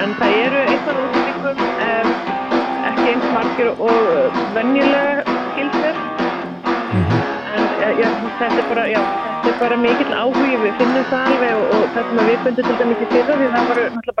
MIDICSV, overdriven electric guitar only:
0, 0, Header, 1, 2, 480
1, 0, Start_track
1, 0, Key_signature, -4, "minor"
1, 0, Tempo, 460123
1, 1656, Time_signature, 4, 2, 24, 8
1, 14563, End_track
2, 0, Start_track
2, 0, Title_t, "Overdriven electric guitar"
2, 0, Program_c, 0, 29
2, 0, Note_on_c, 0, 41, 75
2, 0, Note_on_c, 0, 48, 80
2, 171, Note_off_c, 0, 41, 0
2, 171, Note_off_c, 0, 48, 0
2, 221, Note_on_c, 0, 55, 98
2, 223, Note_on_c, 0, 48, 96
2, 243, Note_on_c, 0, 60, 96
2, 446, Note_off_c, 0, 48, 0
2, 453, Note_off_c, 0, 55, 0
2, 455, Note_on_c, 0, 41, 93
2, 459, Note_on_c, 0, 48, 97
2, 464, Note_off_c, 0, 60, 0
2, 471, Note_on_c, 0, 53, 93
2, 667, Note_off_c, 0, 48, 0
2, 668, Note_off_c, 0, 41, 0
2, 679, Note_on_c, 0, 48, 75
2, 681, Note_on_c, 0, 41, 64
2, 697, Note_off_c, 0, 53, 0
2, 880, Note_off_c, 0, 48, 0
2, 881, Note_off_c, 0, 41, 0
2, 912, Note_on_c, 0, 47, 90
2, 927, Note_on_c, 0, 54, 103
2, 941, Note_on_c, 0, 59, 105
2, 1146, Note_on_c, 0, 41, 85
2, 1157, Note_off_c, 0, 47, 0
2, 1163, Note_on_c, 0, 48, 102
2, 1165, Note_off_c, 0, 54, 0
2, 1171, Note_off_c, 0, 59, 0
2, 1173, Note_on_c, 0, 53, 113
2, 1394, Note_off_c, 0, 41, 0
2, 1394, Note_off_c, 0, 48, 0
2, 1406, Note_on_c, 0, 48, 72
2, 1407, Note_off_c, 0, 53, 0
2, 1410, Note_on_c, 0, 41, 73
2, 1603, Note_off_c, 0, 48, 0
2, 1604, Note_off_c, 0, 41, 0
2, 1632, Note_on_c, 0, 47, 110
2, 1640, Note_on_c, 0, 54, 114
2, 1656, Note_on_c, 0, 59, 110
2, 1876, Note_off_c, 0, 47, 0
2, 1880, Note_off_c, 0, 54, 0
2, 1887, Note_off_c, 0, 59, 0
2, 1890, Note_on_c, 0, 44, 100
2, 1902, Note_on_c, 0, 51, 104
2, 1909, Note_on_c, 0, 56, 102
2, 2124, Note_off_c, 0, 44, 0
2, 2130, Note_off_c, 0, 51, 0
2, 2134, Note_off_c, 0, 56, 0
2, 2363, Note_on_c, 0, 48, 84
2, 2369, Note_on_c, 0, 55, 95
2, 2380, Note_on_c, 0, 60, 92
2, 3067, Note_off_c, 0, 48, 0
2, 3071, Note_on_c, 0, 41, 105
2, 3079, Note_on_c, 0, 48, 110
2, 3082, Note_off_c, 0, 55, 0
2, 3087, Note_off_c, 0, 60, 0
2, 3096, Note_on_c, 0, 53, 105
2, 3541, Note_off_c, 0, 41, 0
2, 3550, Note_off_c, 0, 48, 0
2, 3554, Note_on_c, 0, 41, 99
2, 3562, Note_off_c, 0, 53, 0
2, 3562, Note_on_c, 0, 48, 103
2, 3575, Note_on_c, 0, 53, 110
2, 3781, Note_off_c, 0, 48, 0
2, 3784, Note_off_c, 0, 41, 0
2, 3793, Note_on_c, 0, 48, 77
2, 3796, Note_on_c, 0, 41, 69
2, 3805, Note_off_c, 0, 53, 0
2, 3993, Note_off_c, 0, 48, 0
2, 3995, Note_off_c, 0, 41, 0
2, 4021, Note_on_c, 0, 48, 91
2, 4037, Note_on_c, 0, 55, 89
2, 4047, Note_on_c, 0, 60, 91
2, 4261, Note_on_c, 0, 41, 99
2, 4263, Note_off_c, 0, 48, 0
2, 4274, Note_off_c, 0, 55, 0
2, 4276, Note_on_c, 0, 48, 86
2, 4278, Note_on_c, 0, 53, 85
2, 4281, Note_off_c, 0, 60, 0
2, 4504, Note_off_c, 0, 41, 0
2, 4505, Note_off_c, 0, 48, 0
2, 4516, Note_off_c, 0, 53, 0
2, 4517, Note_on_c, 0, 41, 56
2, 4518, Note_on_c, 0, 48, 66
2, 4715, Note_off_c, 0, 41, 0
2, 4715, Note_off_c, 0, 48, 0
2, 4755, Note_on_c, 0, 47, 90
2, 4766, Note_on_c, 0, 54, 97
2, 4773, Note_on_c, 0, 59, 90
2, 4979, Note_on_c, 0, 41, 88
2, 4985, Note_off_c, 0, 47, 0
2, 4989, Note_on_c, 0, 48, 97
2, 4995, Note_off_c, 0, 54, 0
2, 4999, Note_on_c, 0, 53, 97
2, 5004, Note_off_c, 0, 59, 0
2, 5227, Note_off_c, 0, 41, 0
2, 5232, Note_off_c, 0, 48, 0
2, 5237, Note_off_c, 0, 53, 0
2, 5251, Note_on_c, 0, 41, 61
2, 5259, Note_on_c, 0, 48, 71
2, 5442, Note_off_c, 0, 41, 0
2, 5446, Note_off_c, 0, 48, 0
2, 5475, Note_on_c, 0, 47, 108
2, 5485, Note_on_c, 0, 54, 110
2, 5487, Note_on_c, 0, 59, 110
2, 5707, Note_on_c, 0, 44, 89
2, 5715, Note_off_c, 0, 47, 0
2, 5720, Note_off_c, 0, 54, 0
2, 5721, Note_off_c, 0, 59, 0
2, 5722, Note_on_c, 0, 51, 100
2, 5730, Note_on_c, 0, 56, 97
2, 5951, Note_off_c, 0, 44, 0
2, 5959, Note_off_c, 0, 51, 0
2, 5963, Note_off_c, 0, 56, 0
2, 6196, Note_on_c, 0, 51, 94
2, 6207, Note_on_c, 0, 58, 92
2, 6216, Note_on_c, 0, 63, 96
2, 6436, Note_off_c, 0, 51, 0
2, 6437, Note_on_c, 0, 41, 95
2, 6442, Note_off_c, 0, 58, 0
2, 6442, Note_on_c, 0, 48, 90
2, 6446, Note_off_c, 0, 63, 0
2, 6451, Note_on_c, 0, 53, 91
2, 6667, Note_off_c, 0, 41, 0
2, 6679, Note_off_c, 0, 48, 0
2, 6680, Note_on_c, 0, 41, 59
2, 6683, Note_off_c, 0, 53, 0
2, 6692, Note_on_c, 0, 48, 67
2, 6877, Note_off_c, 0, 41, 0
2, 6884, Note_off_c, 0, 48, 0
2, 6927, Note_on_c, 0, 46, 108
2, 6936, Note_on_c, 0, 53, 89
2, 6942, Note_on_c, 0, 58, 113
2, 7162, Note_off_c, 0, 46, 0
2, 7166, Note_off_c, 0, 53, 0
2, 7168, Note_on_c, 0, 44, 88
2, 7169, Note_off_c, 0, 58, 0
2, 7179, Note_on_c, 0, 51, 95
2, 7192, Note_on_c, 0, 56, 105
2, 7381, Note_off_c, 0, 51, 0
2, 7385, Note_on_c, 0, 49, 111
2, 7387, Note_off_c, 0, 56, 0
2, 7400, Note_on_c, 0, 56, 121
2, 7402, Note_off_c, 0, 44, 0
2, 7405, Note_on_c, 0, 61, 114
2, 7624, Note_off_c, 0, 49, 0
2, 7628, Note_off_c, 0, 56, 0
2, 7637, Note_on_c, 0, 49, 73
2, 7640, Note_on_c, 0, 56, 78
2, 7641, Note_off_c, 0, 61, 0
2, 7836, Note_off_c, 0, 49, 0
2, 7838, Note_off_c, 0, 56, 0
2, 7859, Note_on_c, 0, 56, 89
2, 7875, Note_on_c, 0, 68, 93
2, 7881, Note_on_c, 0, 63, 86
2, 8097, Note_on_c, 0, 49, 93
2, 8109, Note_off_c, 0, 56, 0
2, 8117, Note_off_c, 0, 68, 0
2, 8119, Note_off_c, 0, 63, 0
2, 8121, Note_on_c, 0, 56, 91
2, 8125, Note_on_c, 0, 61, 102
2, 8348, Note_off_c, 0, 49, 0
2, 8350, Note_off_c, 0, 56, 0
2, 8360, Note_on_c, 0, 49, 59
2, 8361, Note_off_c, 0, 61, 0
2, 8363, Note_on_c, 0, 56, 72
2, 8559, Note_off_c, 0, 49, 0
2, 8560, Note_off_c, 0, 56, 0
2, 8601, Note_on_c, 0, 55, 80
2, 8610, Note_on_c, 0, 62, 103
2, 8618, Note_on_c, 0, 67, 96
2, 8829, Note_on_c, 0, 49, 96
2, 8834, Note_off_c, 0, 55, 0
2, 8838, Note_on_c, 0, 56, 95
2, 8845, Note_off_c, 0, 62, 0
2, 8849, Note_off_c, 0, 67, 0
2, 8851, Note_on_c, 0, 61, 107
2, 9074, Note_off_c, 0, 49, 0
2, 9079, Note_off_c, 0, 56, 0
2, 9085, Note_off_c, 0, 61, 0
2, 9085, Note_on_c, 0, 49, 62
2, 9090, Note_on_c, 0, 56, 80
2, 9282, Note_off_c, 0, 49, 0
2, 9284, Note_off_c, 0, 56, 0
2, 9331, Note_on_c, 0, 55, 114
2, 9332, Note_on_c, 0, 62, 109
2, 9346, Note_on_c, 0, 67, 118
2, 9549, Note_on_c, 0, 51, 93
2, 9563, Note_off_c, 0, 55, 0
2, 9566, Note_off_c, 0, 62, 0
2, 9568, Note_on_c, 0, 58, 107
2, 9573, Note_off_c, 0, 67, 0
2, 9581, Note_on_c, 0, 63, 117
2, 9795, Note_off_c, 0, 51, 0
2, 9804, Note_off_c, 0, 58, 0
2, 9811, Note_off_c, 0, 63, 0
2, 10040, Note_on_c, 0, 65, 89
2, 10041, Note_on_c, 0, 58, 80
2, 10047, Note_on_c, 0, 70, 88
2, 10271, Note_off_c, 0, 58, 0
2, 10275, Note_on_c, 0, 56, 85
2, 10279, Note_on_c, 0, 49, 82
2, 10281, Note_off_c, 0, 65, 0
2, 10285, Note_off_c, 0, 70, 0
2, 10291, Note_on_c, 0, 61, 93
2, 10519, Note_off_c, 0, 56, 0
2, 10521, Note_off_c, 0, 49, 0
2, 10527, Note_off_c, 0, 61, 0
2, 10539, Note_on_c, 0, 49, 61
2, 10544, Note_on_c, 0, 56, 75
2, 10730, Note_off_c, 0, 49, 0
2, 10733, Note_off_c, 0, 56, 0
2, 10758, Note_on_c, 0, 53, 92
2, 10772, Note_on_c, 0, 60, 100
2, 10784, Note_on_c, 0, 65, 96
2, 11001, Note_off_c, 0, 53, 0
2, 11008, Note_off_c, 0, 60, 0
2, 11008, Note_on_c, 0, 51, 85
2, 11014, Note_off_c, 0, 65, 0
2, 11025, Note_on_c, 0, 58, 93
2, 11037, Note_on_c, 0, 63, 102
2, 11246, Note_off_c, 0, 51, 0
2, 11251, Note_on_c, 0, 48, 107
2, 11254, Note_on_c, 0, 41, 110
2, 11255, Note_off_c, 0, 58, 0
2, 11261, Note_off_c, 0, 63, 0
2, 11270, Note_on_c, 0, 53, 112
2, 11488, Note_off_c, 0, 48, 0
2, 11490, Note_off_c, 0, 41, 0
2, 11497, Note_off_c, 0, 53, 0
2, 11502, Note_on_c, 0, 48, 82
2, 11505, Note_on_c, 0, 41, 63
2, 11693, Note_off_c, 0, 48, 0
2, 11694, Note_off_c, 0, 41, 0
2, 11740, Note_on_c, 0, 48, 95
2, 11748, Note_on_c, 0, 55, 96
2, 11757, Note_on_c, 0, 60, 89
2, 11973, Note_off_c, 0, 48, 0
2, 11977, Note_off_c, 0, 55, 0
2, 11981, Note_on_c, 0, 41, 91
2, 11982, Note_off_c, 0, 60, 0
2, 11997, Note_on_c, 0, 53, 101
2, 12000, Note_on_c, 0, 48, 88
2, 12194, Note_off_c, 0, 41, 0
2, 12194, Note_off_c, 0, 48, 0
2, 12206, Note_on_c, 0, 41, 58
2, 12206, Note_on_c, 0, 48, 66
2, 12222, Note_off_c, 0, 53, 0
2, 12406, Note_off_c, 0, 41, 0
2, 12406, Note_off_c, 0, 48, 0
2, 12445, Note_on_c, 0, 47, 93
2, 12455, Note_on_c, 0, 54, 95
2, 12468, Note_on_c, 0, 59, 101
2, 12687, Note_off_c, 0, 47, 0
2, 12692, Note_off_c, 0, 54, 0
2, 12698, Note_off_c, 0, 59, 0
2, 12701, Note_on_c, 0, 41, 110
2, 12713, Note_on_c, 0, 48, 96
2, 12723, Note_on_c, 0, 53, 113
2, 12923, Note_off_c, 0, 41, 0
2, 12936, Note_on_c, 0, 41, 67
2, 12938, Note_off_c, 0, 48, 0
2, 12946, Note_off_c, 0, 53, 0
2, 12951, Note_on_c, 0, 48, 70
2, 13132, Note_off_c, 0, 41, 0
2, 13139, Note_off_c, 0, 48, 0
2, 13166, Note_on_c, 0, 47, 112
2, 13180, Note_on_c, 0, 54, 112
2, 13189, Note_on_c, 0, 59, 118
2, 13406, Note_on_c, 0, 44, 101
2, 13408, Note_off_c, 0, 47, 0
2, 13415, Note_off_c, 0, 54, 0
2, 13416, Note_on_c, 0, 51, 112
2, 13420, Note_off_c, 0, 59, 0
2, 13434, Note_on_c, 0, 56, 99
2, 13648, Note_off_c, 0, 44, 0
2, 13653, Note_off_c, 0, 51, 0
2, 13662, Note_off_c, 0, 56, 0
2, 13894, Note_on_c, 0, 51, 99
2, 13910, Note_on_c, 0, 63, 91
2, 13911, Note_on_c, 0, 58, 102
2, 14133, Note_off_c, 0, 51, 0
2, 14135, Note_on_c, 0, 41, 89
2, 14141, Note_off_c, 0, 58, 0
2, 14141, Note_off_c, 0, 63, 0
2, 14142, Note_on_c, 0, 48, 84
2, 14151, Note_on_c, 0, 53, 99
2, 14356, Note_off_c, 0, 41, 0
2, 14366, Note_off_c, 0, 48, 0
2, 14369, Note_on_c, 0, 41, 68
2, 14379, Note_on_c, 0, 48, 72
2, 14382, Note_off_c, 0, 53, 0
2, 14563, Note_off_c, 0, 41, 0
2, 14563, Note_off_c, 0, 48, 0
2, 14563, End_track
0, 0, End_of_file